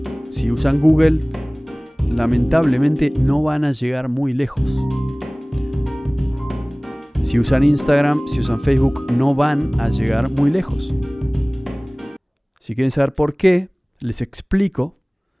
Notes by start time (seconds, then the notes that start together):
Already playing: D#3 A#3 C4 D4 G4
0.05 snare, closed hi-hat, sleigh bells
0.25 closed hi-hat
0.36 D#3 A#3 C4 D4 G4, kick, closed hi-hat, sleigh bells
0.57 A#1, kick, closed hi-hat
0.70 D#4 G4 A#4, closed hi-hat, sleigh bells
0.89 kick
1.02 A#1, kick, closed hi-hat, sleigh bells
1.21 closed hi-hat
1.34 snare, closed hi-hat, sleigh bells
1.55 closed hi-hat
1.67 D#4 G4 A#4, snare, closed hi-hat, sleigh bells
1.86 closed hi-hat
1.99 D#2 F3 A#3 C4 D#4 G4, kick, closed hi-hat, sleigh bells
2.19 snare, closed hi-hat
2.30 C2 F3 A#3 C4 D#4 G4, kick, closed hi-hat, sleigh bells
2.51 closed hi-hat
2.62 F3 A#3 C4 D#4 G4, snare, closed hi-hat, sleigh bells
2.83 closed hi-hat
2.96 closed hi-hat, sleigh bells
3.15 C2, kick, closed hi-hat
4.55 C2 D#3 A#3 C4 D4 G4, kick, closed hi-hat, sleigh bells
4.77 A#5, closed hi-hat
4.90 C6, closed hi-hat, sleigh bells
5.09 closed hi-hat
5.20 snare, closed hi-hat, sleigh bells
5.41 closed hi-hat
5.52 D#3 A#3 C4 D4 G4, kick, closed hi-hat, sleigh bells
5.73 A#1, kick, closed hi-hat
5.86 D#4 G4 A#4 A#5, closed hi-hat, sleigh bells
6.05 kick
6.17 A#1, kick, closed hi-hat, sleigh bells
6.37 C6, closed hi-hat
6.50 snare, closed hi-hat, sleigh bells
6.71 closed hi-hat
6.83 D#4 G4 A#4, snare, closed hi-hat, sleigh bells
7.02 closed hi-hat
7.15 D#2 F3 A#3 C4 D#4 G4, kick, closed hi-hat, sleigh bells
7.35 closed hi-hat
7.47 C2 F3 A#3 C4 D#4 G4 D#6, kick, closed hi-hat, sleigh bells
7.67 closed hi-hat
7.79 F3 A#3 C4 D#4 G4 C6, snare, closed hi-hat, sleigh bells
7.99 closed hi-hat
8.12 C6, closed hi-hat, sleigh bells
8.31 C2, kick, closed hi-hat
8.44 F4 G4 A#4 D#6, closed hi-hat, sleigh bells
8.64 kick
8.75 D#2 F3 A#3 C4 D#4 G4, kick, closed hi-hat, sleigh bells
8.95 D#6, closed hi-hat
9.08 snare, closed hi-hat, sleigh bells
9.29 closed hi-hat
9.40 F3 A#3 C4 D#4 F4 G4 A#4, closed hi-hat, sleigh bells
9.60 B1, closed hi-hat
9.72 C2 D#3 A#3 C4 D4 G4, kick, closed hi-hat, sleigh bells
9.93 closed hi-hat
10.06 closed hi-hat, sleigh bells
10.25 closed hi-hat
10.37 snare, closed hi-hat, sleigh bells
10.57 closed hi-hat
10.68 D#3 A#3 C4 D4 G4, kick, closed hi-hat, sleigh bells
10.89 A#1, kick, closed hi-hat
11.02 D#4 G4 A#4, closed hi-hat, sleigh bells
11.21 kick
11.33 A#1, kick, closed hi-hat, sleigh bells
11.53 closed hi-hat
11.66 snare, closed hi-hat, sleigh bells
11.87 closed hi-hat
11.98 D#4 G4 A#4, snare, closed hi-hat, sleigh bells